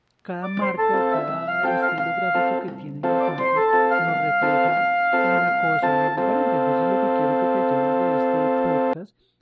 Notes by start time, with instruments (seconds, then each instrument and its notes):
0.43 accordion D5
0.57 upright bass F1
0.61 accordion C5
0.78 accordion A4
0.93 transistor combo organ C4 F4 A4
1.12 accordion E5
1.28 upright bass C2
1.48 accordion F5
1.63 upright bass F1, transistor combo organ C4 F4 A4, accordion G5
1.82 accordion F5
1.98 upright bass F1, accordion F5
2.34 transistor combo organ C4 F4 A4
2.68 upright bass C2
3.03 upright bass F1, transistor combo organ C4 F4 A4
3.21 accordion D5
3.38 upright bass F1, accordion C5
3.56 accordion A4
3.73 transistor combo organ C4 F4 A4
3.91 accordion F5
4.08 upright bass C2
4.42 upright bass F1, transistor combo organ C4 F4 A4
4.77 upright bass F1
5.13 transistor combo organ C4 F4 A4
5.48 upright bass C2
5.82 upright bass F1, transistor combo organ C4 F4 A4 A5
6.17 upright bass F1, transistor combo organ C4 F4 A4